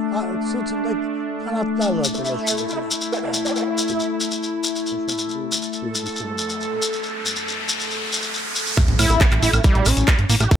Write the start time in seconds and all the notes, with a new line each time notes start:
Already playing: A3 D4
1.81 E4, shekere
2.04 shekere
2.14 A3, shekere
2.25 shekere
2.47 shekere
2.57 shekere
2.69 E4, shekere
2.91 shekere
3.01 shekere
3.12 A3, shekere
3.23 A3
3.33 shekere
3.45 C#4, shekere
3.56 A3, shekere
3.67 E4
3.78 shekere
3.88 shekere
4.00 shekere
4.20 shekere
4.31 shekere
4.43 shekere
4.64 shekere
4.76 shekere
4.86 shekere
5.08 shekere
5.18 shekere
5.29 A4, riser, shekere
5.52 shekere
5.62 shekere
5.73 shekere
5.95 shekere
6.06 shekere
6.16 shekere
6.38 shekere
6.49 shekere
6.61 shekere
6.82 shekere
6.93 shekere
7.03 shekere
7.26 shekere
7.36 shekere
7.48 shekere
7.69 shekere
7.80 shekere
7.91 shekere
8.12 shekere
8.22 shekere
8.34 shekere
8.55 shekere
8.66 shekere
8.77 A3, kick, closed hi-hat, impact, high woodblock, shekere
8.88 A1, closed hi-hat
8.99 A2 E4, open hi-hat, high woodblock, shekere
9.10 A1 A3, closed hi-hat, shekere
9.21 A#3, kick, clap, closed hi-hat, shekere
9.32 A1, clap, closed hi-hat, high woodblock
9.43 A1 E4, open hi-hat, shekere
9.53 A1, closed hi-hat, high woodblock, shekere
9.64 G3 E4, kick, closed hi-hat, shekere
9.75 A1, closed hi-hat
9.85 A1 C#4, open hi-hat, high woodblock, shekere
9.97 A1, closed hi-hat, shekere
10.07 A#3, kick, clap, closed hi-hat, high woodblock, shekere
10.19 G1, closed hi-hat
10.30 A1 A#3, open hi-hat, shekere
10.40 A1 A3 G4, closed hi-hat, high woodblock, shekere
10.51 A3, kick, closed hi-hat, shekere